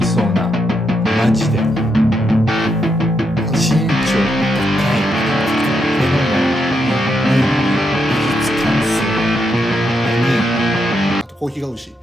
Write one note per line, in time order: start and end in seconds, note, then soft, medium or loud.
0.02 0.17 A#2 medium
0.02 0.17 F3 medium
0.18 0.34 A#2 medium
0.18 0.35 F3 medium
0.36 0.52 A#2 medium
0.36 0.52 F3 medium
0.54 0.69 A#2 medium
0.54 0.69 F3 medium
0.70 0.87 A#2 medium
0.70 0.87 F3 medium
0.89 1.05 A#2 medium
0.89 1.05 F3 medium
1.06 1.22 D2 medium
1.06 1.23 A2 loud
1.06 1.23 D3 loud
1.23 1.40 D2 medium
1.23 1.40 A2 medium
1.41 1.57 D2 medium
1.41 1.58 A2 medium
1.58 1.75 D2 medium
1.58 1.75 A2 medium
1.77 1.93 D2 medium
1.77 1.93 A2 medium
1.95 2.11 D2 medium
1.95 2.11 A2 medium
2.12 2.28 D2 medium
2.12 2.29 A2 medium
2.29 2.46 D2 medium
2.29 2.46 A2 medium
2.48 2.65 A2 medium
2.48 2.65 E3 loud
2.48 2.65 A3 loud
2.66 2.82 A2 medium
2.66 2.82 E3 medium
2.83 2.99 A2 medium
2.83 3.00 E3 medium
3.00 3.17 A2 medium
3.00 3.17 E3 medium
3.19 3.35 A2 medium
3.19 3.35 E3 medium
3.37 3.52 A2 medium
3.37 3.53 E3 medium
3.54 3.70 A2 medium
3.54 3.70 E3 medium
3.71 3.87 A2 medium
3.71 3.87 E3 medium
3.89 4.04 C3 medium
3.89 4.05 G3 loud
3.89 4.06 C4 loud
4.05 4.23 C3 medium
4.05 4.24 G3 medium
4.05 4.24 C4 medium
4.25 4.40 C3 medium
4.25 4.41 G3 medium
4.25 4.41 C4 medium
4.41 4.58 C3 medium
4.41 4.58 G3 medium
4.41 4.59 C4 medium
4.59 4.76 G2 medium
4.59 4.77 D3 medium
4.59 4.78 G3 loud
4.78 4.93 G2 medium
4.78 4.94 D3 medium
4.78 4.94 G3 medium
4.95 5.12 G2 medium
4.95 5.12 D3 medium
4.95 5.12 G3 medium
5.13 5.29 D2 medium
5.13 5.29 A2 medium
5.13 5.30 D3 medium
5.30 5.46 D2 medium
5.30 5.46 A2 loud
5.30 5.47 D3 loud
5.47 5.63 D2 medium
5.47 5.64 A2 medium
5.47 5.65 D3 medium
5.65 5.81 D2 medium
5.65 5.81 A2 medium
5.65 5.82 D3 medium
5.82 5.99 D2 medium
5.82 5.99 A2 medium
5.82 6.00 D3 medium
6.01 6.16 F2 medium
6.01 6.16 C3 loud
6.01 6.16 F3 loud
6.17 6.33 F2 medium
6.17 6.34 C3 medium
6.17 6.34 F3 medium
6.34 6.52 F2 medium
6.34 6.53 C3 medium
6.34 6.53 F3 medium
6.53 6.70 F2 medium
6.53 6.71 C3 medium
6.53 6.71 F3 medium
6.72 6.89 C3 loud
6.72 6.89 G3 loud
6.72 6.90 C4 loud
6.90 7.06 C3 medium
6.90 7.06 G3 medium
6.90 7.08 C4 medium
7.07 7.23 C3 medium
7.07 7.24 G3 medium
7.07 7.24 C4 medium
7.24 7.41 C3 medium
7.24 7.41 G3 medium
7.24 7.41 C4 medium
7.42 7.58 G2 medium
7.42 7.59 D3 loud
7.42 7.59 G3 loud
7.59 7.75 G2 medium
7.59 7.76 D3 medium
7.59 7.77 G3 medium
7.77 7.93 G2 medium
7.77 7.93 D3 medium
7.77 7.94 G3 loud
7.93 8.09 D2 medium
7.93 8.11 A2 medium
7.93 8.11 D3 loud
8.11 8.27 D2 medium
8.11 8.27 A2 loud
8.11 8.27 D3 loud
8.28 8.46 D2 medium
8.28 8.46 A2 medium
8.28 8.47 D3 medium
8.47 8.64 D2 medium
8.47 8.64 A2 medium
8.47 8.64 D3 loud
8.65 8.82 D2 medium
8.65 8.81 A2 medium
8.65 8.81 D3 loud
8.82 8.98 A2 loud
8.82 8.98 E3 medium
8.82 8.99 A3 loud
8.99 9.16 A2 medium
8.99 9.17 E3 medium
8.99 9.17 A3 loud
9.17 9.34 A2 medium
9.17 9.34 E3 medium
9.17 9.35 A3 medium
9.35 9.52 A2 medium
9.35 9.52 E3 medium
9.35 9.52 A3 medium
9.53 9.69 A#2 medium
9.53 9.70 F3 loud
9.53 9.71 A#3 loud
9.71 9.86 A#2 medium
9.71 9.87 F3 medium
9.71 9.87 A#3 loud
9.87 10.04 A#2 medium
9.87 10.05 F3 medium
9.87 10.04 A#3 medium
10.05 10.21 A#2 medium
10.05 10.21 F3 medium
10.05 10.22 A#3 medium
10.22 10.38 A#2 medium
10.22 10.39 F3 loud
10.22 10.40 A#3 loud
10.39 10.56 A#2 medium
10.39 10.57 F3 medium
10.39 10.58 A#3 medium
10.57 10.74 A#2 medium
10.57 10.74 F3 medium
10.57 10.75 A#3 medium
10.75 10.92 A#2 medium
10.75 10.92 F3 medium
10.75 10.92 A#3 medium
10.93 11.09 G2 loud
10.93 11.10 D3 loud
10.93 11.10 G3 loud
11.10 11.21 G2 medium
11.10 11.21 D3 loud
11.10 11.21 G3 loud